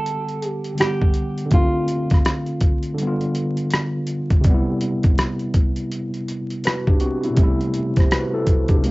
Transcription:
Already playing: tine electric piano D3 G3 B3 F#5, nylon-string guitar A4
0.06 closed hi-hat
0.29 closed hi-hat
0.42 closed hi-hat
0.49 nylon-string guitar G4
0.64 closed hi-hat
0.74 tine electric piano D3 G3, closed hi-hat
0.79 tine electric piano B3 F#5, nylon-string guitar G4, cross-stick
1.02 kick
1.14 closed hi-hat
1.38 closed hi-hat
1.45 tine electric piano D3
1.50 tine electric piano A3, nylon-string guitar F4, kick, closed hi-hat
1.54 tine electric piano C4
1.58 tine electric piano F4
1.88 closed hi-hat
2.10 kick, closed hi-hat
2.14 cross-stick
2.25 cross-stick, closed hi-hat
2.46 closed hi-hat
2.61 kick, closed hi-hat
2.83 closed hi-hat
2.94 tine electric piano D3
2.98 tine electric piano G3, closed hi-hat
3.03 tine electric piano B3
3.07 tine electric piano F4
3.21 closed hi-hat
3.35 closed hi-hat
3.57 closed hi-hat
3.70 cross-stick, closed hi-hat
4.07 closed hi-hat
4.30 kick, closed hi-hat
4.41 tine electric piano C3, kick, closed hi-hat
4.45 tine electric piano G3
4.50 tine electric piano B3
4.54 tine electric piano E4
4.81 closed hi-hat
5.03 kick, closed hi-hat
5.18 cross-stick, closed hi-hat
5.39 closed hi-hat
5.54 kick, closed hi-hat
5.76 closed hi-hat
5.91 closed hi-hat
6.14 closed hi-hat
6.28 closed hi-hat
6.50 closed hi-hat
6.64 tine electric piano F#4 B4, cross-stick, closed hi-hat
6.87 tine electric piano D4 G4, kick
7.00 tine electric piano C4 F#4, closed hi-hat
7.24 tine electric piano B3 E4, closed hi-hat
7.30 tine electric piano B2
7.34 tine electric piano C3 G3, kick, closed hi-hat
7.39 tine electric piano A3
7.43 tine electric piano E4
7.61 closed hi-hat
7.74 closed hi-hat
7.96 tine electric piano G4 C5, kick, closed hi-hat
8.00 cross-stick
8.11 tine electric piano F#4 B4, cross-stick, closed hi-hat
8.34 tine electric piano E4 A4
8.47 kick, closed hi-hat
8.68 tine electric piano D4 G4, kick, closed hi-hat
8.78 tine electric piano C3
8.82 tine electric piano G#3, closed hi-hat
8.86 tine electric piano A#3

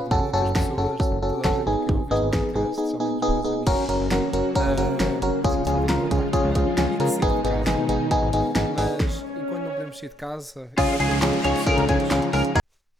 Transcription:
0.11 analog synth bass F#1, fm electric piano C#4 F#4 A4, kick
0.33 analog synth bass F#1, fm electric piano C#4 F#4 A4
0.44 analog synth bass F#1
0.55 analog synth bass F#1, fm electric piano C#4 F#4 A4, kick, snare
0.78 analog synth bass F#1, fm electric piano C#4 F#4 A4
1.00 fm electric piano C#4 F#4 A4, kick
1.11 analog synth bass F#1
1.22 analog synth bass F#1, fm electric piano C#4 F#4 A4
1.44 analog synth bass F#1, fm electric piano C#4 F#4 A4, kick, snare
1.67 analog synth bass G#1, fm electric piano B3 D#4 G#4
1.89 analog synth bass G#1, kick
2.11 analog synth bass G#1, fm electric piano B3 D#4 G#4
2.22 analog synth bass G#1
2.33 analog synth bass G#1, fm electric piano B3 D#4 G#4, kick, snare
2.55 analog synth bass G#1, fm electric piano B3 D#4 G#4
2.78 fm electric piano B3 D#4 G#4
3.00 fm electric piano B3 D#4 G#4
3.22 fm electric piano B3 D#4 G#4
3.45 fm electric piano B3 D#4 G#4
3.67 analog synth bass F#1, string machine C#3 F#3 A#3 F#4, fm electric piano C#4 F#4 A#4, kick, closed hi-hat, crash
3.89 analog synth bass F#1, fm electric piano C#4 F#4 A#4, closed hi-hat
4.00 analog synth bass F#1
4.11 analog synth bass F#1, fm electric piano C#4 F#4 A#4, snare, closed hi-hat
4.33 analog synth bass F#1, fm electric piano C#4 F#4 A#4, closed hi-hat
4.55 fm electric piano C#4 F#4 A#4, kick, closed hi-hat
4.67 analog synth bass F#1
4.78 analog synth bass F#1, fm electric piano C#4 F#4 A#4, closed hi-hat
5.00 analog synth bass F#1, fm electric piano C#4 F#4 A#4, snare, closed hi-hat
5.22 analog synth bass F#1, fm electric piano C#4 F#4 A#4, closed hi-hat
5.44 analog synth bass C#2, string machine F3 G#3 F4, fm electric piano C#4 F4 G#4, kick, closed hi-hat
5.67 analog synth bass C#2, fm electric piano C#4 F4 G#4, closed hi-hat
5.78 analog synth bass C#2
5.89 analog synth bass C#2, fm electric piano C#4 F4 A#4, snare, closed hi-hat
6.11 analog synth bass C#2, fm electric piano C#4 F4 G#4, kick, closed hi-hat
6.33 fm electric piano C#4 F4 G#4, kick, closed hi-hat
6.44 analog synth bass C#2
6.55 analog synth bass C#2, fm electric piano C#4 F4 G#4, kick, closed hi-hat
6.78 analog synth bass C#2, fm electric piano C#4 F4 G#4, snare, closed hi-hat
7.00 analog synth bass C#3, fm electric piano C#4 F4 A#4, closed hi-hat
7.22 analog synth bass G#1, string machine B2 D#3 D#4, fm electric piano B3 D#4 G#4, kick, closed hi-hat, swell
7.44 analog synth bass G#1, fm electric piano B3 D#4 G#4, closed hi-hat
7.56 analog synth bass G#1
7.67 analog synth bass G#1, fm electric piano B3 D#4 G#4, snare, closed hi-hat
7.89 analog synth bass G#1, fm electric piano B3 D#4 G#4, closed hi-hat
8.11 fm electric piano B3 D#4 G#4, kick, closed hi-hat
8.22 analog synth bass G#1
8.33 analog synth bass G#1, fm electric piano B3 D#4 G#4, closed hi-hat
8.55 analog synth bass G#1, fm electric piano B3 D#4 G#4, snare, closed hi-hat
8.78 analog synth bass G#1, fm electric piano B3 D#4 G#4, open hi-hat
9.00 kick, snare
10.78 analog synth bass C#2, string machine C#3 F3 G#3 D#4, fm electric piano C#4 F4 G#4, clean electric guitar F4, kick, closed hi-hat, downlifter
10.89 closed hi-hat
11.00 analog synth bass C#2, fm electric piano C#4 F4 G#4, clean electric guitar G#4, closed hi-hat
11.11 analog synth bass C#2, closed hi-hat
11.22 analog synth bass C#2, fm electric piano C#4 F4 G#4, snare, clap, closed hi-hat
11.33 closed hi-hat
11.44 analog synth bass C#2, fm electric piano C#4 F4 G#4, clean electric guitar C#5, closed hi-hat
11.56 closed hi-hat
11.67 fm electric piano C#4 F4 G#4, clean electric guitar A#4, kick, closed hi-hat
11.78 analog synth bass C#2, closed hi-hat
11.89 analog synth bass C#2, fm electric piano C#4 F4 G#4, clean electric guitar G#4, kick, closed hi-hat
12.00 closed hi-hat
12.11 analog synth bass C#2, fm electric piano C#4 F4 G#4, snare, clap, closed hi-hat
12.22 closed hi-hat
12.33 analog synth bass C#2, fm electric piano C#4 F4 G#4, clean electric guitar A#4, open hi-hat
12.45 closed hi-hat
12.55 analog synth bass D#2, string machine D#3 F#3 A#3 F#4, fm electric piano D#4 F#4 A#4, clean electric guitar G#4, kick, closed hi-hat

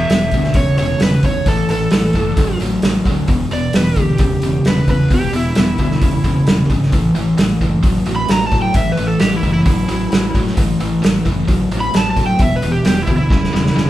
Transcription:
Already playing: electric slide guitar E5
0.10 fingered electric bass E1, distorted electric guitar E2 B2, snare, open hi-hat
0.31 fingered electric bass D2, distorted electric guitar E2 B2, kick, open hi-hat
0.44 snare
0.54 fingered electric bass E1, distorted electric guitar E2 C#3, electric slide guitar C#5, kick, open hi-hat
0.77 fingered electric bass E1, distorted electric guitar E2 C#3, electric slide guitar C#5, open hi-hat
1.00 fingered electric bass E1, distorted electric guitar E2 C#3, electric slide guitar B4, snare, open hi-hat
1.23 fingered electric bass E2, distorted electric guitar E2 C#3, electric slide guitar C#5, kick, open hi-hat
1.46 fingered electric bass A1, distorted electric guitar A2 E3, electric slide guitar A4, kick, open hi-hat
1.69 fingered electric bass A1, distorted electric guitar A2 E3, electric slide guitar A4, open hi-hat
1.91 fingered electric bass A1, distorted electric guitar A2 E3, snare, open hi-hat
2.13 fingered electric bass F#1, distorted electric guitar A2 E3, kick, open hi-hat
2.37 fingered electric bass A1, distorted electric guitar A2 F#3, kick, open hi-hat
2.60 fingered electric bass A1, distorted electric guitar A2 F#3, open hi-hat
2.82 fingered electric bass A1, distorted electric guitar A2 F#3, snare, open hi-hat
3.05 fingered electric bass D2, distorted electric guitar A2 F#3, kick, open hi-hat
3.28 fingered electric bass E1, distorted electric guitar E2 B2, kick, open hi-hat
3.51 fingered electric bass E1, distorted electric guitar E2 B2, electric slide guitar D5, open hi-hat
3.73 fingered electric bass E1, distorted electric guitar E2 B2, electric slide guitar B4, snare, open hi-hat
3.96 fingered electric bass D2, distorted electric guitar E2 B2, kick, open hi-hat
4.00 electric slide guitar G4
4.18 fingered electric bass E1, distorted electric guitar E2 C#3, kick, open hi-hat
4.42 fingered electric bass E1, distorted electric guitar E2 C#3, open hi-hat
4.65 fingered electric bass E1, distorted electric guitar E2 C#3, electric slide guitar B4, snare, open hi-hat
4.88 fingered electric bass E2, distorted electric guitar E2 C#3, electric slide guitar B4, kick, open hi-hat
5.10 fingered electric bass E1, distorted electric guitar E2 B2, electric slide guitar G4, kick, open hi-hat
5.33 fingered electric bass E1, distorted electric guitar E2 B2, electric slide guitar E4, open hi-hat
5.55 fingered electric bass E1, distorted electric guitar E2 B2, snare, open hi-hat
5.78 fingered electric bass D2, distorted electric guitar E2 B2, kick, open hi-hat
5.91 snare
6.02 fingered electric bass E1, distorted electric guitar E2 C#3, kick, open hi-hat
6.24 fingered electric bass E1, distorted electric guitar E2 C#3, kick, open hi-hat
6.47 fingered electric bass E1, distorted electric guitar E2 C#3, snare, open hi-hat
6.70 fingered electric bass G#1, distorted electric guitar E2 C#3, kick, open hi-hat
6.83 snare
6.92 fingered electric bass A1, distorted electric guitar A2 E3, kick, open hi-hat
7.15 fingered electric bass A1, distorted electric guitar A2 E3, open hi-hat
7.38 fingered electric bass A1, distorted electric guitar A2 E3, snare, open hi-hat
7.61 fingered electric bass F#1, distorted electric guitar A2 E3, kick, open hi-hat
7.83 fingered electric bass A1, distorted electric guitar A2 F#3, kick, open hi-hat
8.06 fingered electric bass A1, distorted electric guitar A2 F#3, open hi-hat
8.16 electric slide guitar B5
8.28 fingered electric bass A1, distorted electric guitar A2 F#3, electric slide guitar A#5, snare, open hi-hat
8.47 electric slide guitar A5
8.51 fingered electric bass A2, distorted electric guitar A2 F#3, kick, open hi-hat
8.62 electric slide guitar G5
8.74 fingered electric bass A1, distorted electric guitar A2 E3, electric slide guitar E5, kick, open hi-hat
8.92 electric slide guitar B4
8.97 fingered electric bass A1, distorted electric guitar A2 E3, open hi-hat
9.07 electric slide guitar A4
9.19 fingered electric bass A1, distorted electric guitar A2 E3, electric slide guitar G4, snare, open hi-hat
9.36 electric slide guitar E4
9.43 fingered electric bass F#1, distorted electric guitar A2 E3, kick, open hi-hat
9.53 electric slide guitar E4
9.66 fingered electric bass A1, distorted electric guitar A2 F#3, kick, open hi-hat
9.89 fingered electric bass A1, distorted electric guitar A2 F#3, open hi-hat
10.12 fingered electric bass A1, distorted electric guitar A2 F#3, snare, open hi-hat
10.35 fingered electric bass A2, distorted electric guitar A2 F#3, kick, open hi-hat
10.47 snare
10.57 fingered electric bass A1, distorted electric guitar A2 E3, kick, open hi-hat
10.80 fingered electric bass A1, distorted electric guitar A2 E3, open hi-hat
11.03 fingered electric bass A1, distorted electric guitar A2 E3, snare, open hi-hat
11.26 fingered electric bass F#1, distorted electric guitar A2 E3, kick, open hi-hat
11.48 fingered electric bass A1, distorted electric guitar A2 F#3, kick, open hi-hat
11.71 fingered electric bass A1, distorted electric guitar A2 F#3, open hi-hat
11.80 electric slide guitar B5
11.94 fingered electric bass A1, distorted electric guitar A2 F#3, electric slide guitar A5, snare, open hi-hat
12.11 electric slide guitar A5
12.16 fingered electric bass A2, distorted electric guitar A2 F#3, kick, open hi-hat
12.26 electric slide guitar G5
12.39 fingered electric bass E1, distorted electric guitar E2 B2, electric slide guitar E5, kick, open hi-hat
12.56 electric slide guitar B4
12.62 fingered electric bass E1, distorted electric guitar E2 B2, open hi-hat
12.72 electric slide guitar G4
12.85 fingered electric bass E1, distorted electric guitar E2 B2, electric slide guitar G4, snare, open hi-hat
13.02 electric slide guitar E4
13.07 fingered electric bass D2, distorted electric guitar E2 B2, kick, open hi-hat
13.16 electric slide guitar E4
13.30 fingered electric bass E1, distorted electric guitar E2 C#3, kick, snare
13.44 snare
13.53 fingered electric bass E1, distorted electric guitar E2 C#3, snare
13.66 snare
13.76 fingered electric bass E1, distorted electric guitar E2 C#3, snare

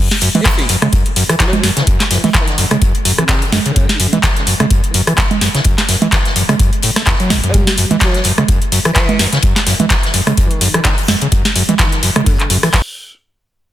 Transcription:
0.11 snare, closed hi-hat
0.21 acid bass F#2, closed hi-hat, open hi-hat
0.35 acid bass E3, closed hi-hat, low conga
0.45 acid bass E3, kick, snare, clap, closed hi-hat
0.59 snare, closed hi-hat
0.69 acid bass F#2, closed hi-hat, open hi-hat
0.82 acid bass C#3, cross-stick, closed hi-hat, low conga
0.93 acid bass F#2, kick, closed hi-hat
1.06 closed hi-hat
1.16 acid bass F#2, closed hi-hat, open hi-hat
1.29 acid bass E3, cross-stick, closed hi-hat
1.39 acid bass E3, kick, snare, clap, closed hi-hat
1.53 closed hi-hat, low conga
1.63 acid bass F#2, snare, closed hi-hat, open hi-hat
1.77 acid bass C#3, snare, closed hi-hat
1.87 acid bass F#2, kick, closed hi-hat
2.00 snare, clap, closed hi-hat
2.11 acid bass F#2, snare, closed hi-hat, open hi-hat
2.24 acid bass E3, closed hi-hat, low conga
2.34 acid bass E3, kick, snare, clap, closed hi-hat
2.47 snare, closed hi-hat
2.58 acid bass F#2, closed hi-hat, open hi-hat
2.71 acid bass C#3, cross-stick, closed hi-hat, low conga
2.81 acid bass F#2, kick, closed hi-hat
2.95 closed hi-hat
3.05 acid bass F#2, closed hi-hat, open hi-hat
3.18 acid bass E3, cross-stick, closed hi-hat
3.29 acid bass E3, kick, snare, clap, closed hi-hat
3.42 closed hi-hat
3.52 acid bass F#2, snare, closed hi-hat, open hi-hat, low conga
3.66 acid bass C#3, closed hi-hat
3.76 acid bass F#2, kick, closed hi-hat
3.89 snare, closed hi-hat
4.00 acid bass F#2, closed hi-hat, open hi-hat
4.13 acid bass E3, closed hi-hat, low conga
4.23 acid bass E3, kick, snare, clap, closed hi-hat
4.37 snare, closed hi-hat
4.47 acid bass F#2, closed hi-hat, open hi-hat
4.60 acid bass C#3, cross-stick, closed hi-hat, low conga
4.71 acid bass F#2, kick, closed hi-hat
4.84 closed hi-hat
4.94 acid bass F#2, closed hi-hat, open hi-hat
5.07 acid bass E3, cross-stick, closed hi-hat
5.18 kick, snare, clap, closed hi-hat
5.31 closed hi-hat, low conga
5.41 acid bass F#2, snare, closed hi-hat, open hi-hat
5.55 acid bass C#3, snare, closed hi-hat
5.64 acid bass F#2, kick, closed hi-hat
5.78 snare, clap, closed hi-hat
5.88 acid bass F#2, snare, closed hi-hat, open hi-hat
6.02 acid bass E3, closed hi-hat, low conga
6.12 acid bass E3, kick, snare, clap, closed hi-hat
6.25 snare, closed hi-hat
6.36 acid bass F#2, closed hi-hat, open hi-hat
6.49 acid bass C#3, cross-stick, closed hi-hat, low conga
6.59 acid bass F#2, kick, closed hi-hat
6.73 closed hi-hat
6.82 acid bass A2, closed hi-hat, open hi-hat
6.96 acid bass A3, cross-stick, snare, closed hi-hat
7.07 acid bass E2, kick, snare, clap, closed hi-hat
7.19 acid bass F#3, closed hi-hat
7.30 acid bass F#1, snare, closed hi-hat, open hi-hat, low conga
7.44 acid bass F#2, closed hi-hat
7.54 acid bass F#2, kick, closed hi-hat
7.67 snare, closed hi-hat
7.78 acid bass F#2, closed hi-hat, open hi-hat
7.91 acid bass E3, closed hi-hat, low conga
8.01 acid bass E3, kick, snare, clap, closed hi-hat
8.14 snare, closed hi-hat
8.24 acid bass F#2, closed hi-hat, open hi-hat
8.38 acid bass C#3, cross-stick, closed hi-hat, low conga
8.48 acid bass F#2, kick, closed hi-hat
8.62 closed hi-hat
8.72 acid bass F#2, closed hi-hat, open hi-hat
8.85 acid bass E3, cross-stick, closed hi-hat
8.96 acid bass E3, kick, snare, clap, closed hi-hat
9.09 closed hi-hat, low conga
9.19 acid bass F#2, snare, closed hi-hat, open hi-hat
9.33 acid bass C#3, snare, closed hi-hat
9.42 acid bass F#2, kick, closed hi-hat
9.56 snare, clap, closed hi-hat
9.67 acid bass F#2, snare, closed hi-hat, open hi-hat
9.80 acid bass E3, closed hi-hat, low conga
9.90 acid bass E3, kick, snare, clap, closed hi-hat
10.03 snare, closed hi-hat
10.13 acid bass F#2, closed hi-hat, open hi-hat
10.27 acid bass C#3, cross-stick, closed hi-hat, low conga
10.37 acid bass F#2, kick, closed hi-hat
10.51 closed hi-hat
10.61 acid bass F#2, closed hi-hat, open hi-hat
10.74 acid bass E3, cross-stick, closed hi-hat
10.84 acid bass E3, kick, snare, clap, closed hi-hat
10.98 closed hi-hat
11.08 acid bass F#2, snare, closed hi-hat, open hi-hat, low conga
11.22 acid bass C#3, closed hi-hat
11.32 acid bass F#2, kick, closed hi-hat
11.45 snare, closed hi-hat
11.56 acid bass F#2, closed hi-hat, open hi-hat
11.69 acid bass E3, closed hi-hat, low conga
11.79 acid bass E3, kick, snare, clap, closed hi-hat
11.92 snare, closed hi-hat
12.03 acid bass F#2, closed hi-hat, open hi-hat
12.16 acid bass C#3, cross-stick, closed hi-hat, low conga
12.26 acid bass F#2, kick, closed hi-hat
12.40 clap, closed hi-hat
12.50 acid bass F#2, closed hi-hat, open hi-hat
12.63 acid bass E3, cross-stick, closed hi-hat
12.73 acid bass E3, kick, snare, clap, closed hi-hat

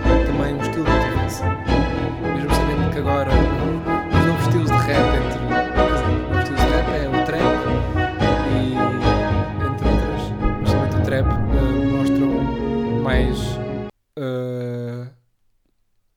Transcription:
0.04 tuba A1, double bass section A1, cello section A2, viola section E4, violin section C5 A5, taiko
0.32 double bass section A1, tuba A1, cello section A2, viola section E4, violin section B4 G5
0.58 double bass section A1, tuba A1, cello section A2, french horn section C4 E4, viola section E4, trumpet section A4, violin section C5 A5
0.86 double bass section A1, tuba A1, cello section A2, viola section E4, violin section C5 A5, taiko
1.13 double bass section A1, tuba A1, cello section A2, viola section E4, violin section B4 G5, taiko low-mid
1.39 french horn section C4 E4, trumpet section A4, taiko low-mid
1.66 double bass section E1, tuba E1, cello section E2, viola section E4, violin section B4 G#5, taiko
1.94 double bass section E1, tuba E1, cello section E2, viola section E4, violin section A#4 F#5
2.21 double bass section E1, tuba E1, cello section E2, french horn section B3 E4, viola section E4, trumpet section G#4, violin section B4 G#5
2.49 double bass section E1, tuba E1, cello section E2, viola section E4, violin section B4 G#5, taiko
2.76 double bass section E1, tuba E1, cello section E2, viola section E4, violin section A#4 F#5, taiko low-mid
3.03 french horn section B3 E4, trumpet section G#4, taiko low-mid
3.30 double bass section E1, tuba E1, cello section E2, viola section E4, violin section B4 G#5, taiko
3.58 double bass section E1, tuba E1, cello section E2, viola section E4, violin section A#4 F#5, taiko rim
3.85 tuba E1, double bass section E1, cello section E2, french horn section B3 E4, viola section E4, trumpet section G#4, violin section B4 G#5
4.12 double bass section E1, tuba E1, cello section E2, viola section E4, violin section G#5, taiko low-mid
4.16 violin section B4
4.39 double bass section E1, tuba E1, cello section E2, viola section E4, violin section A#4 F#5, taiko mid
4.67 french horn section B3 E4, trumpet section G#4, taiko low
4.93 double bass section B1, tuba B1, cello section B2, viola section D#4, violin section B4 F#5, taiko
5.20 double bass section B1, tuba B1, cello section B2, viola section D#4, violin section A#4 E5
5.48 double bass section B1, tuba B1, cello section B2, french horn section B3 D#4, viola section D#4, trumpet section F#4, violin section B4 F#5
5.75 double bass section B1, tuba B1, cello section B2, viola section D#4, violin section B4 F#5, taiko
6.03 double bass section B1, tuba B1, cello section B2, viola section D#4, violin section A#4 E5, taiko low-mid
6.30 french horn section B3 D#4, trumpet section F#4, taiko low-mid
6.57 double bass section B1, tuba B1, cello section B2, viola section D#4, violin section B4 F#5, taiko
6.85 double bass section B1, tuba B1, cello section B2, viola section D#4, violin section A#4 E5
7.11 double bass section B1, tuba B1, cello section B2, french horn section B3 D#4, viola section D#4, trumpet section F#4, violin section B4 F#5
7.39 double bass section B1, tuba B1, cello section B2, viola section D#4, violin section B4 F#5, taiko
7.66 tuba B1, double bass section B1, cello section B2, viola section D#4, violin section A#4 E5, taiko low-mid
7.94 french horn section B3 D#4, trumpet section F#4, taiko low-mid
8.20 double bass section G#1, tuba G#1, cello section G#2, timpani G#2, viola section D#4, violin section B4 G#5, taiko
8.37 timpani G#2
8.43 timpani G#2
8.48 tuba G#1, double bass section G#1, cello section G#2, timpani G#2, viola section D#4, violin section A#4 F#5
8.59 timpani G#2
8.73 tuba G#1, double bass section G#1, timpani G#2, cello section G#2, viola section D#4, trumpet section G#4, violin section B4 G#5
8.77 timpani G#2, french horn section B3 D#4
8.88 timpani G#2
8.96 timpani G#2
9.02 tuba G#1, double bass section G#1, cello section G#2, timpani G#2, viola section D#4, violin section B4 G#5, taiko
9.11 timpani G#2
9.18 timpani G#2
9.25 timpani G#2
9.30 tuba G#1, double bass section G#1, cello section G#2, viola section D#4, violin section A#4 F#5, taiko low-mid
9.34 timpani G#2
9.41 timpani G#2
9.49 timpani G#2
9.56 timpani G#2, french horn section B3 D#4, trumpet section G#4, taiko low-mid
9.64 timpani G#2
9.72 timpani G#2
9.80 tuba G#1, timpani G#2, violin section G#5
9.85 double bass section G#1, cello section G#2, timpani G#2, viola section D#4, violin section B4, taiko
9.95 timpani G#2
10.02 timpani G#2
10.09 tuba G#1, double bass section G#1, timpani G#2, cello section G#2, viola section D#4, violin section A#4 F#5
10.16 timpani G#2
10.23 timpani G#2
10.30 timpani G#2
10.37 tuba G#1, double bass section G#1, timpani G#2, cello section G#2, french horn section B3 D#4, viola section D#4, trumpet section G#4, violin section B4 G#5
10.46 timpani G#2
10.52 timpani G#2
10.61 timpani G#2
10.66 tuba G#1, double bass section G#1, cello section G#2, timpani G#2, viola section D#4, violin section B4 G#5, taiko low-mid
10.75 timpani G#2
10.83 timpani G#2
10.90 tuba G#1, timpani G#2, viola section D#4
10.94 double bass section G#1, cello section G#2, timpani G#2, violin section A#4 F#5, taiko low-mid
11.05 timpani G#2
11.14 timpani G#2
11.21 timpani G#2, french horn section B3 D#4, trumpet section G#4, taiko low
11.29 timpani G#2
11.36 timpani G#2
11.49 tuba C#2, double bass section C#2, cello section C#3, french horn section C#4, viola section A#4, violin section C#5, taiko
11.76 tuba C#2, double bass section C#2, cello section C#3, viola section G#4, taiko mid
12.03 tuba C#2, double bass section C#2, cello section C#3, viola section F#4
12.29 tuba C#2, double bass section C#2, cello section C#3, french horn section A#3, violin section A#4, viola section A#4, taiko
12.57 tuba C#2, double bass section C#2, cello section C#3, viola section G#4
12.85 tuba C#2, double bass section C#2, cello section C#3, viola section F#4, taiko mid
13.11 tuba C#2, double bass section C#2, cello section C#3, french horn section G#3, violin section G#4, taiko
13.39 tuba C#2, double bass section C#2, cello section C#3, taiko mid
13.66 tuba C#2, double bass section C#2, cello section C#3

